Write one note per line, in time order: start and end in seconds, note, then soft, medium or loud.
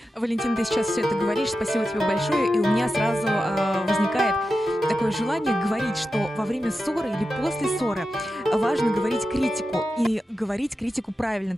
0.38 0.55 A#3 soft
0.38 0.70 G4 medium
0.56 0.71 A3 soft
0.71 0.87 G3 soft
0.71 1.02 A4 medium
0.88 1.03 F3 soft
1.03 1.19 D#3 medium
1.03 1.35 A#4 medium
1.20 1.36 F3 soft
1.36 1.52 F#3 soft
1.36 1.67 A4 medium
1.52 1.68 G3 medium
1.68 1.84 A3 medium
1.68 1.99 D4 medium
1.85 2.00 G3 medium
2.00 2.16 F#3 medium
2.00 2.31 D#4 medium
2.17 2.32 D3 medium
2.32 2.55 A#2 medium
2.32 2.63 F4 medium
2.64 2.87 C3 medium
2.64 2.94 D#4 medium
2.94 3.18 D3 medium
2.94 3.25 D4 medium
3.26 3.61 D#3 medium
3.26 3.57 C4 medium
3.57 3.88 D4 medium
3.74 3.88 F3 medium
3.88 4.04 G3 medium
3.88 4.18 D#4 medium
4.04 4.19 A3 medium
4.19 4.54 G3 medium
4.19 4.50 G4 medium
4.51 4.81 A4 medium
4.67 4.82 F3 medium
4.82 4.98 D#3 medium
4.82 5.13 A#4 medium
4.99 5.14 D3 medium
5.13 5.38 D#3 medium
5.13 5.45 A4 medium
5.46 5.71 F3 medium
5.46 5.78 G4 medium
5.79 6.04 D#3 soft
5.79 6.11 C4 medium
6.12 6.49 D3 soft
6.12 7.08 D4 medium
6.63 6.79 F3 soft
6.79 6.95 G3 soft
6.97 7.12 A3 soft
7.13 7.85 D3 soft
7.30 7.46 C4 soft
7.46 7.63 D4 soft
7.64 7.79 F#4 medium
7.79 7.96 D#4 medium
7.97 8.13 F#4 medium
8.13 8.49 G3 medium
8.13 8.45 G4 medium
8.45 8.77 A4 medium
8.63 8.78 F3 soft
8.78 8.94 D#3 medium
8.78 9.09 A#4 medium
8.96 9.11 F3 soft
9.11 9.80 F#3 medium
9.11 9.41 A4 medium
9.43 9.73 D4 medium
9.73 10.04 D#4 medium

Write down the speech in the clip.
Валентин, ты сейчас все это говоришь, спасибо тебе большое, и у меня сразу э, возникает такое желание говорить, что во время ссоры или после ссоры важно говорить критику и говорить критику правильно.